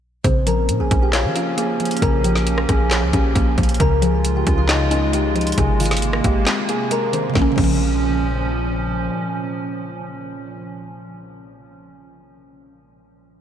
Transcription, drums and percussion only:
0.24 kick loud
0.24 closed hi-hat medium
0.47 closed hi-hat medium
0.69 closed hi-hat loud
0.91 kick loud
0.91 closed hi-hat medium
1.13 snare loud
1.13 clap loud
1.13 closed hi-hat medium
1.36 closed hi-hat medium
1.58 closed hi-hat medium
1.80 closed hi-hat soft
1.85 closed hi-hat medium
1.91 closed hi-hat medium
1.97 closed hi-hat medium
2.02 kick loud
2.02 closed hi-hat medium
2.24 closed hi-hat medium
2.36 snare medium
2.47 closed hi-hat loud
2.58 cross-stick loud
2.69 kick loud
2.69 cross-stick medium
2.69 closed hi-hat medium
2.91 snare loud
2.91 clap loud
2.91 closed hi-hat medium
3.13 kick medium
3.13 closed hi-hat medium
3.35 kick loud
3.35 closed hi-hat medium
3.58 kick medium
3.58 closed hi-hat soft
3.63 closed hi-hat medium
3.69 closed hi-hat medium
3.74 closed hi-hat medium
3.80 kick loud
3.80 closed hi-hat medium
4.02 closed hi-hat medium
4.25 closed hi-hat loud
4.47 kick loud
4.47 closed hi-hat medium
4.69 snare loud
4.69 clap loud
4.69 closed hi-hat medium
4.91 closed hi-hat medium
5.13 closed hi-hat medium
5.36 closed hi-hat soft
5.41 closed hi-hat medium
5.47 closed hi-hat medium
5.52 closed hi-hat medium
5.58 kick loud
5.58 closed hi-hat medium
5.80 closed hi-hat soft
5.80 open hi-hat medium
5.86 closed hi-hat medium
5.91 snare medium
5.91 closed hi-hat medium
5.97 closed hi-hat medium
6.02 closed hi-hat loud
6.13 cross-stick loud
6.24 kick loud
6.24 closed hi-hat medium
6.47 snare loud
6.47 clap loud
6.47 closed hi-hat medium
6.69 closed hi-hat medium
6.91 closed hi-hat medium
7.13 closed hi-hat medium
7.35 kick loud
7.35 snare medium
7.58 kick loud
7.58 crash medium

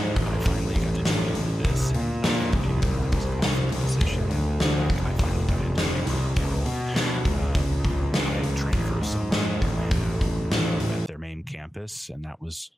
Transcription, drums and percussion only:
0.16 kick medium
0.16 open hi-hat soft
0.46 kick medium
0.46 open hi-hat medium
0.75 kick medium
0.75 open hi-hat soft
1.05 snare medium
1.05 open hi-hat medium
1.35 open hi-hat soft
1.64 kick medium
1.64 open hi-hat medium
1.94 open hi-hat soft
2.24 snare medium
2.24 open hi-hat soft
2.52 kick medium
2.52 open hi-hat soft
2.82 kick medium
2.82 open hi-hat medium
3.12 kick medium
3.12 open hi-hat soft
3.42 snare medium
3.42 open hi-hat medium
3.72 open hi-hat soft
4.01 kick medium
4.01 open hi-hat soft
4.31 open hi-hat soft
4.60 snare medium
4.60 open hi-hat soft
4.90 kick medium
4.90 open hi-hat soft
5.19 kick medium
5.19 open hi-hat medium
5.48 kick medium
5.48 open hi-hat soft
5.78 snare medium
5.78 open hi-hat medium
6.07 open hi-hat soft
6.36 kick medium
6.36 open hi-hat medium
6.66 open hi-hat soft
6.96 snare medium
6.96 open hi-hat medium
7.25 kick medium
7.25 open hi-hat soft
7.55 kick medium
7.55 open hi-hat medium
7.85 kick medium
7.85 open hi-hat soft
8.14 snare medium
8.14 open hi-hat medium
8.43 open hi-hat soft
8.73 kick medium
8.73 open hi-hat medium
9.03 open hi-hat soft
9.32 snare medium
9.32 open hi-hat medium
9.62 kick medium
9.62 open hi-hat soft
9.91 kick medium
9.91 open hi-hat medium
10.21 kick medium
10.21 open hi-hat soft
10.51 snare medium
10.51 open hi-hat medium
10.80 open hi-hat soft

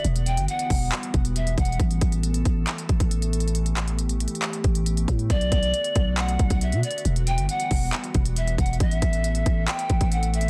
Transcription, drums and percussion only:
0.04 closed hi-hat medium
0.16 closed hi-hat medium
0.26 closed hi-hat medium
0.37 closed hi-hat medium
0.48 closed hi-hat medium
0.59 closed hi-hat medium
0.70 kick medium
0.70 open hi-hat medium
0.92 clap loud
0.92 closed hi-hat medium
1.03 closed hi-hat medium
1.14 kick medium
1.14 closed hi-hat medium
1.25 closed hi-hat medium
1.36 closed hi-hat medium
1.47 closed hi-hat medium
1.58 kick medium
1.58 closed hi-hat medium
1.65 closed hi-hat medium
1.72 closed hi-hat soft
1.80 kick loud
1.80 closed hi-hat medium
1.91 closed hi-hat medium
2.01 kick medium
2.01 closed hi-hat medium
2.12 closed hi-hat medium
2.23 closed hi-hat medium
2.34 closed hi-hat medium
2.45 kick medium
2.45 closed hi-hat medium
2.67 clap loud
2.67 closed hi-hat medium
2.78 closed hi-hat medium
2.89 kick loud
2.89 closed hi-hat medium
3.00 kick medium
3.00 closed hi-hat medium
3.11 closed hi-hat medium
3.22 closed hi-hat medium
3.33 closed hi-hat medium
3.40 closed hi-hat medium
3.48 closed hi-hat soft
3.55 closed hi-hat medium
3.66 closed hi-hat medium
3.77 clap loud
3.77 closed hi-hat medium
3.88 closed hi-hat medium
3.99 closed hi-hat medium
4.09 closed hi-hat medium
4.20 closed hi-hat medium
4.20 open hi-hat medium
4.28 closed hi-hat medium
4.35 closed hi-hat soft
4.42 clap loud
4.42 closed hi-hat medium
4.53 closed hi-hat medium
4.64 kick medium
4.64 closed hi-hat medium
4.75 closed hi-hat medium
4.86 closed hi-hat medium
4.97 closed hi-hat medium
5.08 kick medium
5.08 closed hi-hat medium
5.19 closed hi-hat soft
5.30 kick loud
5.30 closed hi-hat medium
5.41 closed hi-hat medium
5.52 kick loud
5.52 closed hi-hat medium
5.63 closed hi-hat medium
5.74 closed hi-hat medium
5.84 closed hi-hat medium
5.96 kick medium
5.96 closed hi-hat medium
6.17 clap loud
6.17 closed hi-hat medium
6.28 closed hi-hat medium
6.39 kick loud
6.39 closed hi-hat medium
6.50 kick medium
6.50 closed hi-hat medium
6.61 closed hi-hat medium
6.72 closed hi-hat medium
6.83 closed hi-hat medium
6.91 closed hi-hat medium
6.98 closed hi-hat soft
7.05 closed hi-hat medium
7.16 closed hi-hat medium
7.27 closed hi-hat medium
7.38 closed hi-hat medium
7.49 closed hi-hat medium
7.60 closed hi-hat medium
7.71 kick medium
7.71 open hi-hat medium
7.93 clap loud
7.93 closed hi-hat medium
8.04 closed hi-hat medium
8.14 kick loud
8.14 closed hi-hat medium
8.25 closed hi-hat medium
8.36 closed hi-hat medium
8.47 closed hi-hat medium
8.58 kick medium
8.58 closed hi-hat medium
8.66 closed hi-hat medium
8.73 closed hi-hat soft
8.80 kick loud
8.80 closed hi-hat medium
8.91 closed hi-hat medium
9.02 kick medium
9.02 closed hi-hat medium
9.13 closed hi-hat medium
9.24 closed hi-hat medium
9.35 closed hi-hat medium
9.46 kick medium
9.46 closed hi-hat medium
9.68 clap loud
9.68 closed hi-hat medium
9.79 closed hi-hat medium
9.90 kick loud
9.90 closed hi-hat medium
10.01 kick medium
10.01 closed hi-hat medium
10.12 closed hi-hat medium
10.23 closed hi-hat medium
10.34 closed hi-hat medium
10.41 closed hi-hat medium

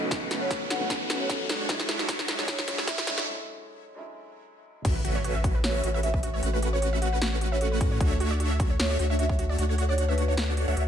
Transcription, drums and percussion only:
0.11 kick loud
0.11 snare medium
0.11 closed hi-hat medium
0.31 snare medium
0.31 closed hi-hat medium
0.51 kick loud
0.51 snare medium
0.51 closed hi-hat medium
0.70 snare medium
0.70 closed hi-hat medium
0.90 kick medium
0.90 snare medium
0.90 closed hi-hat medium
1.10 snare medium
1.10 closed hi-hat medium
1.29 kick loud
1.29 snare medium
1.29 closed hi-hat medium
1.49 snare medium
1.49 closed hi-hat medium
1.69 kick loud
1.69 snare medium
1.69 closed hi-hat medium
1.80 snare medium
1.89 snare medium
1.89 closed hi-hat medium
1.99 snare medium
2.08 kick loud
2.08 snare loud
2.08 closed hi-hat medium
2.19 snare medium
2.28 snare medium
2.28 closed hi-hat medium
2.39 snare medium
2.48 kick loud
2.48 snare loud
2.48 closed hi-hat medium
2.59 snare medium
2.68 snare loud
2.68 closed hi-hat medium
2.78 snare medium
2.87 kick loud
2.87 snare loud
2.87 closed hi-hat medium
2.98 snare medium
3.07 snare loud
3.07 closed hi-hat medium
3.18 snare medium
4.85 kick loud
4.85 closed hi-hat medium
4.85 crash loud
5.05 closed hi-hat medium
5.24 closed hi-hat medium
5.44 kick loud
5.44 closed hi-hat medium
5.64 snare loud
5.64 closed hi-hat medium
5.84 closed hi-hat medium
6.03 closed hi-hat medium
6.14 kick medium
6.23 closed hi-hat medium
6.43 closed hi-hat medium
6.62 closed hi-hat medium
6.82 closed hi-hat medium
7.02 closed hi-hat medium
7.22 snare loud
7.22 closed hi-hat medium
7.41 closed hi-hat medium
7.61 closed hi-hat medium
7.81 kick loud
7.81 closed hi-hat medium
8.01 kick loud
8.01 closed hi-hat medium
8.20 closed hi-hat medium
8.40 closed hi-hat medium
8.60 kick loud
8.60 closed hi-hat medium
8.80 snare loud
8.80 closed hi-hat medium
8.99 closed hi-hat medium
9.19 closed hi-hat medium
9.29 kick medium
9.39 closed hi-hat medium
9.59 closed hi-hat medium
9.78 closed hi-hat medium
9.98 closed hi-hat medium
10.18 closed hi-hat medium
10.37 snare loud
10.37 closed hi-hat medium
10.57 closed hi-hat medium
10.77 closed hi-hat medium

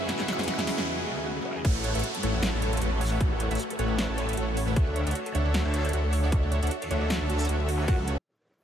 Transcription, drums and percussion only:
0.09 snare medium
0.09 closed hi-hat medium
0.20 snare medium
0.28 snare loud
0.28 closed hi-hat medium
0.39 snare medium
0.39 closed hi-hat medium
0.43 closed hi-hat medium
0.48 snare loud
0.48 closed hi-hat medium
0.59 snare medium
0.59 closed hi-hat medium
0.67 snare loud
0.67 open hi-hat loud
0.78 snare medium
1.65 kick loud
1.65 closed hi-hat medium
1.65 crash loud
1.84 closed hi-hat medium
1.95 closed hi-hat medium
1.99 closed hi-hat medium
2.04 closed hi-hat medium
2.15 closed hi-hat medium
2.23 closed hi-hat medium
2.43 snare loud
2.43 closed hi-hat medium
2.62 closed hi-hat medium
2.73 closed hi-hat medium
2.77 closed hi-hat medium
2.82 closed hi-hat medium
3.01 open hi-hat medium
3.21 kick loud
3.21 closed hi-hat medium
3.40 closed hi-hat medium
3.51 closed hi-hat soft
3.55 closed hi-hat medium
3.60 closed hi-hat medium
3.70 closed hi-hat medium
3.79 closed hi-hat medium
3.98 snare loud
3.98 closed hi-hat medium
4.18 closed hi-hat medium
4.29 closed hi-hat soft
4.33 closed hi-hat medium
4.37 closed hi-hat medium
4.57 open hi-hat medium
4.76 kick loud
4.76 closed hi-hat medium
4.96 closed hi-hat medium
5.07 closed hi-hat soft
5.11 closed hi-hat medium
5.15 closed hi-hat medium
5.26 closed hi-hat medium
5.35 closed hi-hat medium
5.54 snare loud
5.54 closed hi-hat medium
5.74 closed hi-hat medium
5.85 closed hi-hat soft
5.89 closed hi-hat medium
5.93 closed hi-hat medium
6.13 open hi-hat medium
6.32 kick loud
6.32 closed hi-hat medium
6.52 closed hi-hat medium
6.63 closed hi-hat soft
6.67 closed hi-hat medium
6.71 closed hi-hat medium
6.82 closed hi-hat medium
6.91 closed hi-hat medium
7.10 snare loud
7.10 closed hi-hat medium
7.30 closed hi-hat medium
7.40 closed hi-hat soft
7.45 closed hi-hat medium
7.49 closed hi-hat medium
7.69 open hi-hat medium
7.88 kick loud
7.88 closed hi-hat medium
7.88 crash soft
8.08 closed hi-hat medium

